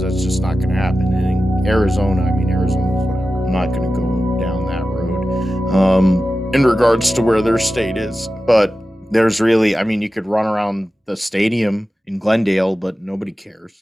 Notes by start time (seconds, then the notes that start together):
Already playing: B1 F#2 B3 F#4 C#5 F#5
1.61 B5
5.45 E5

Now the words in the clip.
That's just not gonna happen. And in Arizona, I mean Arizona's whatever. I'm not gonna go down that road. Um in regards to where their state is. But there's really, I mean, you could run around the stadium in Glendale, but nobody cares.